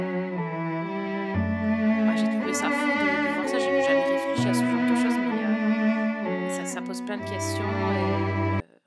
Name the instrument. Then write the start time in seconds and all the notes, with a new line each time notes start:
cello
Already playing: F#3 C#4
0.35 E3 E4 A4
0.85 G3
1.34 F#2 A3 D4
1.89 C#4
2.42 B3 D4 A4
2.96 A3
3.44 C#4 F#4 A4
3.90 E4
4.38 B2 B3
5.30 A3 D4 A4
6.24 F#3 C#4 A4
6.71 B3
7.18 G2 G3 E4
7.67 D4
8.15 E4